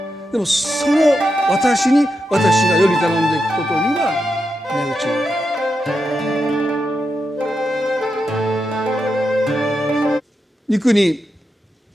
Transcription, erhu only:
0.67 0.95 D5 medium
0.94 1.25 F5 medium
1.24 2.08 G5 medium
2.37 2.89 A5 loud
2.92 3.02 A5 medium
3.00 3.08 G5 medium
3.06 3.45 A5 loud
3.45 4.09 G5 medium
3.45 3.50 A5 medium
4.07 4.52 F5 medium
4.65 4.97 C5 medium
4.95 5.27 D5 medium
5.26 5.55 F5 medium
5.54 5.82 C5 medium
5.82 6.73 D5 medium
7.43 8.04 C5 medium
8.02 8.30 A4 medium
8.32 8.94 A4 medium
8.92 8.99 C5 medium
8.98 9.08 D5 medium
9.07 9.51 C5 medium
9.50 9.92 D5 medium
9.93 10.05 D5 medium
10.07 10.21 C5 medium

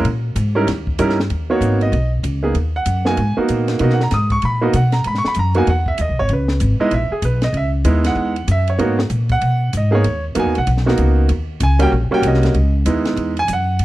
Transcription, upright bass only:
0.04 0.35 A#2 medium
0.36 0.66 G#2 loud
0.67 0.97 D#2 medium
0.99 1.29 G2 medium
1.30 1.60 D#2 medium
1.61 1.91 G#1 medium
1.92 2.22 B1 medium
2.23 2.54 C#2 medium
2.54 2.85 D#2 medium
2.86 3.16 F#2 medium
3.18 3.35 G#2 medium
3.38 muted upright bass stroke soft
3.50 3.79 A#2 medium
3.80 4.10 B2 medium
4.12 4.42 G#2 medium
4.43 4.73 A#2 medium
4.74 5.04 B2 medium
5.06 5.23 G#2 medium
5.25 muted upright bass stroke soft
5.36 5.66 F#2 medium
5.67 5.97 E2 medium
5.99 6.11 D#2 medium
6.09 6.19 B1 medium
6.20 6.29 G#1 medium
6.30 6.60 C#2 medium
6.61 6.79 G#1 medium
6.80 muted upright bass stroke soft
6.91 7.10 A#1 medium
7.11 muted upright bass stroke soft
7.22 7.52 B1 medium
7.53 7.84 C#2 medium
7.84 8.15 D#2 medium
8.15 8.46 E2 medium
8.48 8.78 F#2 medium
8.78 9.09 G#2 medium
9.10 9.40 A#2 medium
9.41 9.72 B2 medium
9.73 10.03 G#2 medium
10.04 10.35 D#2 medium
10.36 10.46 F#2 medium
10.46 10.56 D#2 medium
10.57 10.66 B1 medium
10.67 10.97 B1 medium
10.98 11.29 C#2 medium
11.29 11.60 D#2 medium
11.60 11.91 C#2 medium
11.92 12.10 A#1 medium
12.11 muted upright bass stroke soft
12.22 12.53 C2 medium
12.54 12.85 C#2 medium
12.86 13.16 D#2 medium
13.16 13.47 E2 medium
13.48 13.79 F#2 medium
13.80 13.85 G#2 medium

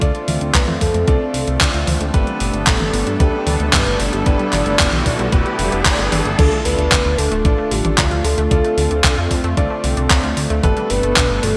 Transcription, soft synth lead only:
0.01 0.54 D5 loud
0.54 0.66 B4 loud
0.81 1.83 A4 loud
2.67 3.22 A4 loud
3.20 3.48 G4 loud
3.47 3.75 A4 medium
3.73 4.01 B4 loud
4.00 5.86 D5 loud
6.38 6.66 A4 loud
6.65 7.19 B4 loud
7.18 7.73 A4 loud
7.71 7.99 G4 loud
7.98 8.26 F4 loud
8.25 9.84 A4 loud
10.64 10.92 A4 loud
10.90 11.43 B4 loud
11.44 11.57 A4 loud

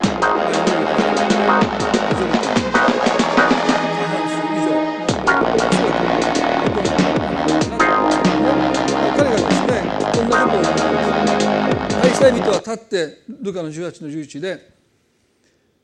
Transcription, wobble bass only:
0.04 0.33 G#1 medium
0.35 1.28 D#2 loud
1.30 1.77 G#1 loud
1.80 2.54 G#1 loud
2.74 3.17 B1 loud
3.19 3.62 E1 loud
3.62 3.80 D#1 loud
5.08 5.38 D#1 medium
5.40 6.33 A#1 loud
6.35 6.82 D#1 medium
6.85 7.59 D#2 loud
7.80 8.23 G#1 loud
8.25 8.68 C#2 medium
8.68 8.86 C2 medium
8.88 9.35 C#2 loud
9.37 9.66 G#1 loud
9.69 10.12 G#1 loud
10.14 10.43 G#1 loud
10.45 11.38 D#2 loud
11.40 11.87 G#1 medium
11.90 12.61 G#1 loud

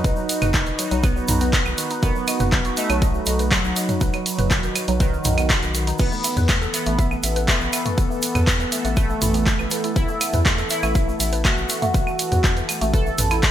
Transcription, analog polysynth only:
0.00 0.94 D#4 loud
1.03 1.93 B3 loud
2.03 2.67 B3 loud
2.77 3.42 A3 loud
3.51 4.90 F#3 loud
5.00 5.90 D#3 loud
5.99 6.64 B3 loud
6.74 7.38 B3 loud
7.48 8.87 B3 loud
8.97 9.86 A3 loud
9.96 10.61 E4 loud
10.70 11.35 E4 loud
11.45 12.84 F#4 loud
12.94 13.50 A4 loud

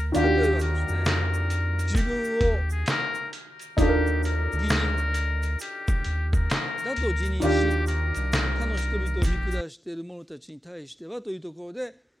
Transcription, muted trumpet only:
0.00 0.11 A#4 medium
0.16 0.57 G4 loud
0.61 1.93 A#4 medium
1.97 2.73 G4 medium
2.71 2.86 G#4 medium
2.88 3.29 A#4 loud
3.79 4.20 G4 loud
4.25 5.56 A#4 medium
5.61 6.30 G4 medium
6.35 7.38 A#4 medium
7.43 7.84 G4 loud
7.88 9.20 A#4 medium
9.25 9.61 G4 medium

